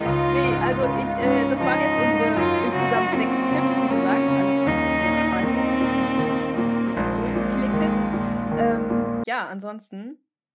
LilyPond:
<<
  \new Staff \with { instrumentName = "Cello" } { \time 6/8 \key ees \dorian \tempo 4. = 52 f'4 r8 des'8 ees'4 | f'8 ges'8 c'4 des'4 | ees'4 c'4. bes8 | aes2~ aes8 r8 | }
  \new Staff \with { instrumentName = "Grand piano" } { \clef bass \time 6/8 \key ees \dorian des,8 aes,8 des8 aes,8 f8 aes,8 | ges,8 des8 bes8 des8 bes8 des8 | ees,8 bes,8 ees8 bes,8 ees8 bes,8 | bes,,8 bes,8 ees8 bes,8 ees8 bes,8 | }
>>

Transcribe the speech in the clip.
Nee, also ich, äh, das waren jetzt unsere insgesamt sechs Tipps. Wie gesagt, alles kommt in die Beschreibung. Da könnt ihr euch direkt durchklicken. Ähm, ja, ansonsten